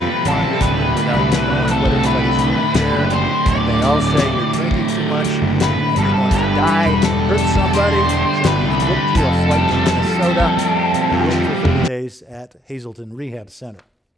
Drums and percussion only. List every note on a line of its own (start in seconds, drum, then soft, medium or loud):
0.07 high conga medium
0.24 closed hi-hat medium
0.24 low conga medium
0.61 kick loud
0.61 closed hi-hat medium
0.97 closed hi-hat medium
1.32 snare loud
1.32 closed hi-hat medium
1.49 high conga medium
1.67 closed hi-hat medium
1.67 low conga medium
1.85 kick medium
2.03 closed hi-hat medium
2.38 closed hi-hat medium
2.38 low conga medium
2.74 snare loud
2.74 closed hi-hat medium
2.93 high conga medium
3.10 closed hi-hat medium
3.10 low conga medium
3.46 kick loud
3.46 closed hi-hat medium
3.82 snare soft
3.82 closed hi-hat medium
4.17 snare loud
4.17 closed hi-hat medium
4.36 high conga medium
4.53 closed hi-hat medium
4.53 low conga medium
4.71 kick medium
4.88 closed hi-hat medium
5.24 closed hi-hat medium
5.24 low conga medium
5.60 snare loud
5.60 closed hi-hat medium
5.77 high conga medium
5.94 closed hi-hat medium
5.94 low conga medium
6.31 kick loud
6.31 closed hi-hat medium
6.67 closed hi-hat medium
7.02 snare loud
7.02 closed hi-hat medium
7.20 high conga medium
7.37 closed hi-hat medium
7.37 low conga medium
7.55 kick medium
7.73 closed hi-hat medium
8.09 closed hi-hat medium
8.44 snare loud
8.44 closed hi-hat medium
8.61 high conga medium
8.80 closed hi-hat medium
8.80 low conga medium
9.15 kick loud
9.15 closed hi-hat medium
9.51 closed hi-hat medium
9.70 snare soft
9.86 snare loud
9.86 closed hi-hat medium
10.05 snare soft
10.05 high conga medium
10.22 closed hi-hat medium
10.22 low conga medium
10.40 kick medium
10.57 closed hi-hat medium
10.57 high conga medium
10.57 low conga medium
10.92 closed hi-hat medium
10.92 low conga medium
11.30 snare medium
11.47 high conga soft
11.64 mid tom medium
11.64 low conga medium
11.82 snare medium
11.82 low conga medium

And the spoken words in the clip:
wanders in without knowing what everybody's doing there, and they all say, You're drinking too much and you're going to die or hurt somebody, so we've booked you a flight to Minnesota and a room for 30 days at Hazelden Rehab Center.